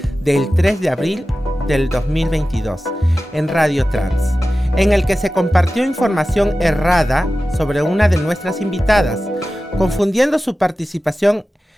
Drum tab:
SD |--r---r-|--r---r-|--r---r-|--r---r-|
BD |o---o---|o---o---|o---o---|o---o---|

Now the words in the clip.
del 3 de abril del 2022 en Radio Trans, en el que se compartió información errada sobre una de nuestras invitadas, confundiendo su participación